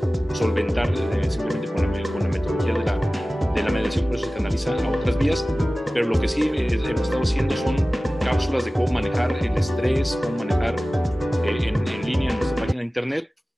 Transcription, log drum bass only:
0.03 0.36 E2 loud
0.41 0.65 E2 loud
0.69 0.82 D2 loud
0.84 1.08 E2 medium
1.12 1.22 D2 loud
1.78 2.15 E2 loud
2.21 2.55 E2 medium
2.59 3.07 E2 loud
3.41 3.65 D2 medium
3.69 3.92 A1 loud
3.96 4.33 A1 loud
4.39 4.73 A1 loud
4.78 5.01 A1 loud
5.05 5.19 G1 medium
5.21 5.45 A1 medium
5.48 5.58 G1 loud
6.14 6.52 B1 loud
6.57 6.91 B1 loud
6.96 7.20 B1 loud
7.23 7.37 A1 loud
7.39 7.49 G1 medium
7.66 7.76 A1 loud
7.78 7.92 B1 loud
8.05 8.19 A1 medium
8.21 8.31 B1 medium
8.32 8.70 E2 loud
8.75 9.09 E2 loud
9.14 9.38 E2 loud
9.41 9.55 D2 loud
9.57 9.81 E2 medium
9.84 9.94 D2 loud
10.50 10.88 E2 loud
10.93 11.27 E2 loud
11.32 11.80 E2 loud
12.14 12.38 D2 medium
12.41 12.65 A1 loud
12.69 12.73 A1 loud

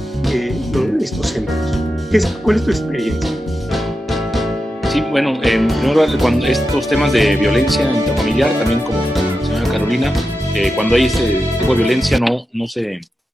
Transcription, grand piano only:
0.00 1.44 G#3 medium
0.00 1.45 D#4 medium
0.00 1.45 F#4 medium
0.00 1.46 C#5 medium
1.47 3.42 A#3 medium
1.47 3.43 D#4 medium
1.47 3.43 F#4 medium
1.47 3.44 C#5 medium
3.69 3.87 A3 medium
3.69 3.88 E4 medium
3.69 3.88 G4 medium
3.69 3.89 C#5 medium
4.08 4.25 A3 loud
4.08 4.26 E4 loud
4.08 4.26 G4 medium
4.08 4.27 C#5 loud
4.34 4.51 A3 loud
4.34 4.51 E4 loud
4.34 4.51 G4 medium
4.34 4.52 C#5 loud
4.82 5.00 A3 medium
4.82 5.00 E4 loud
4.82 5.01 G4 loud
4.82 5.01 C#5 medium
5.41 5.60 A3 loud
5.41 5.61 E4 medium
5.41 5.61 G4 loud
5.41 5.62 C#5 medium
5.69 7.63 F#3 medium
5.69 7.63 A3 medium
5.69 7.64 D4 medium
5.69 7.65 A4 medium
7.67 9.61 F#3 medium
7.67 9.61 A3 medium
7.67 9.62 D4 medium
7.67 9.14 A4 medium
8.42 8.54 F#5 medium
8.54 8.65 E5 medium
8.66 9.02 D5 medium
9.03 9.15 C#5 medium
9.15 9.61 A4 medium
9.63 11.58 F#3 medium
9.63 11.58 A3 medium
9.63 11.58 C#4 medium
9.63 11.59 E4 medium
9.63 11.59 A4 medium
11.59 12.18 F#3 medium
11.59 12.18 A3 medium
11.59 12.18 C#4 medium
11.59 12.18 E4 medium
11.59 12.18 A4 medium

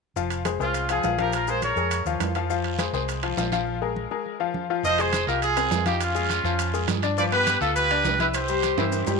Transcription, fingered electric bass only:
0.16 0.57 F1 medium
0.60 1.00 C2 medium
1.03 1.71 A#1 medium
1.76 2.04 F2 medium
2.05 2.19 D#2 medium
2.20 2.88 F2 medium
2.93 3.34 C2 medium
3.37 4.05 A#1 medium
4.83 5.24 F1 medium
5.27 5.68 C2 medium
5.71 6.39 F2 medium
6.43 6.85 F2 medium
6.88 7.56 G2 medium
7.61 8.02 D2 medium
8.04 8.72 C2 medium
8.77 9.05 G2 medium
9.07 9.19 G2 medium

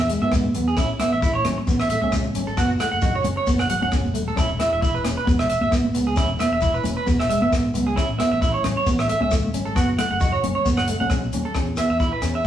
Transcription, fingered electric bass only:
0.00 0.16 E2 medium
0.22 0.48 G#2 medium
0.55 0.78 E2 medium
0.78 0.96 A1 medium
1.12 1.39 A1 medium
1.45 1.55 A1 medium
1.68 1.96 A1 medium
2.03 2.29 C#2 medium
2.35 2.58 G#1 medium
2.58 2.76 F#1 medium
2.93 3.19 F#1 medium
3.25 3.35 F#1 medium
3.47 3.66 F#1 medium
3.71 3.91 G#1 medium
3.92 4.13 F#1 medium
4.16 4.37 E1 medium
4.38 4.56 E1 medium
4.72 4.99 E1 medium
5.05 5.15 E1 medium
5.27 5.56 E1 medium
5.63 5.90 G#1 medium
5.96 6.19 C#2 medium
6.17 6.36 E1 medium
6.52 6.79 E1 medium
6.85 6.95 E1 medium
7.08 7.36 E1 medium
7.43 7.69 G#1 medium
7.75 7.98 C#2 medium
7.98 8.16 A1 medium
8.32 8.59 A1 medium
8.64 8.74 A1 medium
8.87 9.15 A1 loud
9.22 9.48 C#2 medium
9.54 9.76 G#1 medium
9.76 9.95 F#1 medium
10.11 10.38 F#1 medium
10.43 10.53 F#1 medium
10.66 10.94 F#1 medium
11.01 11.27 B1 medium
11.33 11.43 D#2 medium
11.56 11.84 E2 medium
11.90 12.08 E2 medium
12.22 12.47 E2 medium

